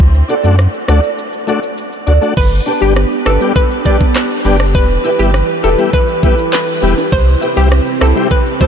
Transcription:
0.00 sub bass D2, kick, shaker
0.15 shaker
0.28 tonewheel organ D4 F#4, nylon-string guitar F#4 A4 D5, closed hi-hat, shaker
0.43 sub bass F#2, tonewheel organ A3 D4 F#4, shaker
0.59 cross-stick, shaker
0.74 shaker
0.88 sub bass D2, tonewheel organ A3 D4 F#4, nylon-string guitar F#4 A4 D5, cross-stick, closed hi-hat, shaker
1.03 shaker
1.18 shaker
1.33 shaker
1.47 tonewheel organ A3 D4 F#4, nylon-string guitar F#4 A4 D5, closed hi-hat, shaker
1.63 muted nylon-string guitar stroke, shaker
1.78 shaker
1.92 shaker
2.07 sub bass D2, tonewheel organ D4 F#4, nylon-string guitar F#4 A4 D5, closed hi-hat, shaker
2.21 tonewheel organ A3 D4 F#4, shaker
2.37 sub bass G1, analog synth pad B3 D4 G4, synth pluck B4, kick, crash, shaker
2.52 shaker
2.66 tonewheel organ D4 G4, nylon-string guitar D4 G4 B4, closed hi-hat, shaker
2.81 sub bass G1, tonewheel organ G3 B3 D4 G4, synth pluck G4, shaker
2.96 cross-stick, shaker
3.11 shaker
3.26 sub bass G1, tonewheel organ D4 E4, nylon-string guitar D4 G4 B4, synth pluck A4, cross-stick, closed hi-hat, shaker
3.40 tonewheel organ G3 B3 D4 G4, shaker
3.56 synth pluck B4, kick, shaker
3.71 muted nylon-string guitar stroke, shaker
3.85 tonewheel organ G3 B3 D4 G4, nylon-string guitar D4 G4 B4, synth pluck D5, kick, closed hi-hat, shaker
4.00 kick, shaker
4.15 cross-stick, clap, shaker
4.30 shaker
4.44 sub bass F#1, tonewheel organ G3 B3 D4 G4, nylon-string guitar D4 G4 B4, closed hi-hat, shaker
4.60 muted nylon-string guitar stroke, cross-stick, shaker
4.75 sub bass E1, analog synth pad E3 E4 B4, synth pluck B4, kick, shaker
4.90 shaker
5.04 tonewheel organ E4 G4, nylon-string guitar E4 G4 B4, closed hi-hat, shaker
5.19 sub bass G1, tonewheel organ G3 B3 E4 G4, synth pluck G4, shaker
5.34 cross-stick, shaker
5.49 shaker
5.63 sub bass E1, tonewheel organ E4 G4, nylon-string guitar E4 G4 B4, synth pluck A4, closed hi-hat, shaker
5.78 tonewheel organ G3 B3 E4 G4, shaker
5.93 synth pluck B4, kick, shaker
6.08 muted nylon-string guitar stroke, shaker
6.23 tonewheel organ G3 B3 E4 G4, nylon-string guitar E4 G4 B4, kick, closed hi-hat, shaker
6.38 shaker
6.53 synth pluck B4, clap, shaker
6.68 shaker
6.82 sub bass E1, tonewheel organ G3 B3 E4 G4, nylon-string guitar E4 G4 B4, closed hi-hat, shaker
6.97 muted nylon-string guitar stroke, high timbale, shaker
7.12 sub bass C2, analog synth pad C3 C4 G4, synth pluck C5, kick, shaker
7.27 shaker
7.41 tonewheel organ E4 G4, nylon-string guitar E4 G4 C5, closed hi-hat, shaker
7.56 sub bass C2, tonewheel organ G3 C4 E4 G4, synth pluck G4, shaker
7.72 cross-stick, shaker
7.87 shaker
8.01 sub bass C2, tonewheel organ E4 G4, nylon-string guitar E4 G4 C5, synth pluck A4, cross-stick, closed hi-hat, shaker
8.16 tonewheel organ G3 C4 E4 G4, shaker
8.31 synth pluck B4, kick, shaker
8.46 muted nylon-string guitar stroke, shaker
8.60 tonewheel organ G3 C4 E4 A4, nylon-string guitar E4 G4 C5, synth pluck C5, kick, closed hi-hat, shaker

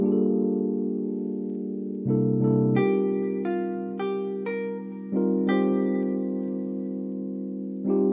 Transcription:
Already playing: tine electric piano A#3 D4 F4 G4
0.00 tine electric piano G3 A#3 D4
0.04 tine electric piano F4 G#4
0.12 tine electric piano A4
2.05 tine electric piano C3 G3 A#3 D4
2.09 tine electric piano E4 A4
2.40 tine electric piano C3 G3 A#3 D4 E4
2.44 tine electric piano A4
2.74 tine electric piano G3 C4 D#4 F4, hollow-body jazz guitar G4
2.79 tine electric piano A#4
3.45 hollow-body jazz guitar F4
3.99 hollow-body jazz guitar G4
4.46 hollow-body jazz guitar A#4
5.12 tine electric piano G3 C4 D#4 F4
5.17 tine electric piano A#4
5.46 tine electric piano G3 C4 D#4 F4, hollow-body jazz guitar G4
5.51 tine electric piano C5
7.85 tine electric piano G3 C4 D#4 F4
7.90 tine electric piano G4

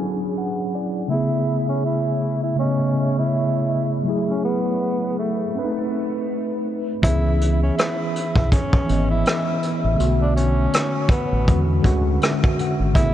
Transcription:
Already playing: tine electric piano F#3 C#4 D4 E4 G#4
0.00 tine electric piano G#5
0.38 tine electric piano F#5
0.75 tine electric piano D5
1.08 tine electric piano C#3 A3 B3, tenor saxophone E4
1.14 tine electric piano G#4
1.69 tenor saxophone C#4
1.86 tenor saxophone E4
2.43 tenor saxophone E4
2.55 tine electric piano C#3 A3 B3, tenor saxophone C#4
2.61 tine electric piano D#5
3.19 tenor saxophone E4
4.03 tine electric piano F#3 A3
4.07 tine electric piano E4 G#4
4.30 tenor saxophone C#4
4.45 tenor saxophone B3
5.19 tenor saxophone A3
5.53 tine electric piano A3 C4
5.57 tine electric piano D4 B4
5.63 tine electric piano D#4
7.02 fingered electric bass C#2, tine electric piano E3 B3 C#4, tenor saxophone E4, kick, closed hi-hat
7.08 tine electric piano G#4
7.41 closed hi-hat
7.63 tenor saxophone C#4
7.78 tenor saxophone E4, cross-stick, closed hi-hat
8.16 closed hi-hat
8.35 fingered electric bass B1, tenor saxophone E4, kick
8.52 tenor saxophone C#4, kick, closed hi-hat
8.73 kick
8.86 fingered electric bass G#1, tine electric piano E3 B3, closed hi-hat
8.90 tine electric piano C#4 D#5
9.11 tenor saxophone E4
9.26 cross-stick, closed hi-hat
9.63 closed hi-hat
9.85 fingered electric bass A1
9.94 tine electric piano D3 A3
9.98 fingered electric bass B1, tine electric piano B3 F#4, closed hi-hat
10.21 tenor saxophone D4
10.36 tenor saxophone C#4, closed hi-hat
10.73 cross-stick, closed hi-hat
11.09 tenor saxophone B3, kick, closed hi-hat
11.33 fingered electric bass A1
11.46 fingered electric bass E2, tine electric piano D3 G#3, kick, closed hi-hat
11.50 tine electric piano C#4 F#4
11.80 tine electric piano D3 G#3 C#4, kick
11.85 fingered electric bass D2, tine electric piano F#4, closed hi-hat
12.21 tine electric piano E5, cross-stick, closed hi-hat
12.44 kick
12.59 tine electric piano F#5, closed hi-hat
12.80 fingered electric bass G#1
12.93 fingered electric bass A1, tine electric piano C#3 A3 B3, tenor saxophone E4, kick, closed hi-hat
12.99 tine electric piano G#4

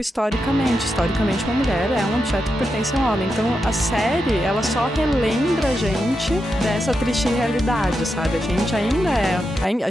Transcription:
0.31 picked electric bass A1, distorted electric guitar A2 E3 A3, kick, floor tom
0.49 picked electric bass A1, floor tom
0.65 picked electric bass A1, distorted electric guitar A2 E3 A3, snare, floor tom
0.81 picked electric bass A1, distorted electric guitar A2 E3 A3, floor tom
0.98 picked electric bass A1, distorted electric guitar A2 E3 A3, kick, floor tom
1.15 picked electric bass A1, kick, floor tom
1.31 picked electric bass A1, distorted electric guitar A2 E3 A3, snare, floor tom
1.47 picked electric bass A1, distorted electric guitar A2 E3 A3, floor tom
1.64 picked electric bass D2, distorted electric guitar D3 A3 D4, kick, floor tom
1.79 picked electric bass D2, floor tom
1.96 picked electric bass D2, distorted electric guitar D3 A3 D4, snare, floor tom
2.11 picked electric bass D2, overdriven electric guitar D4, floor tom
2.15 distorted electric guitar D3 A3 D4
2.30 picked electric bass D2, distorted electric guitar D3 A3 D4, kick, floor tom
2.46 picked electric bass D2, kick, floor tom
2.62 picked electric bass D2, distorted electric guitar D3 A3 D4, snare, floor tom
2.80 picked electric bass D2, distorted electric guitar D3 A3 D4, floor tom
2.96 picked electric bass A1, distorted electric guitar A2 E3 A3, kick, floor tom
3.13 picked electric bass A1, floor tom
3.30 picked electric bass A1, distorted electric guitar A2 E3 A3, snare, floor tom
3.47 picked electric bass A1, distorted electric guitar A2 E3 A3, floor tom
3.63 picked electric bass A1, distorted electric guitar A2 E3 A3, kick, floor tom
3.80 picked electric bass A1, kick, floor tom
3.97 picked electric bass A1, distorted electric guitar A2 E3 A3, snare, floor tom
4.13 picked electric bass E2, distorted electric guitar A2 E3 A3, floor tom
4.29 picked electric bass D2, distorted electric guitar D3 A3 D4, kick, floor tom
4.46 picked electric bass D2, floor tom
4.63 picked electric bass D2, distorted electric guitar D3 A3 D4, snare, floor tom
4.78 picked electric bass D2, distorted electric guitar D3 A3 D4, floor tom
4.95 picked electric bass D2, distorted electric guitar D3 A3 D4, kick, floor tom
5.12 picked electric bass D2, kick, floor tom
5.26 picked electric bass D2, distorted electric guitar D3 A3 D4, lead electric guitar D4 D5, snare, floor tom
5.45 picked electric bass D2, distorted electric guitar D3 A3 D4, snare
5.60 picked electric bass A1, distorted electric guitar A2 E3 A3, lead electric guitar E4 E5, kick, crash
5.75 distorted electric guitar A2 E3, lead electric guitar F#4 F#5, open hi-hat
5.80 picked electric bass A1
5.87 kick
5.93 picked electric bass A1, distorted electric guitar A2 E3, lead electric guitar E4 E5, snare, open hi-hat
6.10 picked electric bass A1, distorted electric guitar A2 E3 A3, open hi-hat
6.26 picked electric bass A1, distorted electric guitar A2 E3, lead electric guitar C#4 C#5, kick, open hi-hat
6.42 distorted electric guitar A2 E3 A3, open hi-hat
6.52 kick
6.59 picked electric bass A1, distorted electric guitar A2 E3, lead electric guitar E4 E5, snare, open hi-hat
6.76 picked electric bass E2, distorted electric guitar A2 E3, open hi-hat
6.93 picked electric bass D2, distorted electric guitar D3 A3 D4, lead electric guitar D4 D5, kick, open hi-hat
7.09 picked electric bass D2, distorted electric guitar D3 A3, open hi-hat
7.18 kick
7.25 picked electric bass B1, distorted electric guitar D3 A3, lead electric guitar C#4 C#5, snare, open hi-hat
7.41 picked electric bass D2, distorted electric guitar D3 A3 D4, lead electric guitar D4 D5, open hi-hat
7.58 picked electric bass D2, distorted electric guitar D3 A3, kick, open hi-hat
7.75 picked electric bass D2, distorted electric guitar D3 A3 D4, open hi-hat
7.84 kick
7.90 picked electric bass D2, distorted electric guitar D3 A3, lead electric guitar B3 B4, snare, open hi-hat
8.08 distorted electric guitar D3 A3, open hi-hat
8.24 picked electric bass A1, distorted electric guitar A2 E3 A3, lead electric guitar C#4 C#5, kick, open hi-hat
8.41 picked electric bass A1, distorted electric guitar A2 E3, lead electric guitar D4 D5, open hi-hat
8.50 kick
8.56 picked electric bass A1, distorted electric guitar A2 E3, lead electric guitar C#4 C#5, snare, open hi-hat
8.75 picked electric bass A1, distorted electric guitar A2 E3 A3, open hi-hat
8.90 picked electric bass A1, distorted electric guitar A2 E3, lead electric guitar A3 A4, kick, open hi-hat
9.07 distorted electric guitar A2 E3 A3, open hi-hat
9.16 kick
9.23 picked electric bass A1, distorted electric guitar A2 E3, lead electric guitar C#4 C#5, snare, open hi-hat
9.40 picked electric bass F#1, distorted electric guitar A2 E3, open hi-hat
9.55 picked electric bass D2, distorted electric guitar D3 A3 D4, lead electric guitar B3 B4, kick, open hi-hat

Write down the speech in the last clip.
historicamente. Historicamente, uma mulher é um objeto que pertence a um homem. Então, a série, ela só relembra a gente dessa triste realidade, sabe? A gente ainda é a,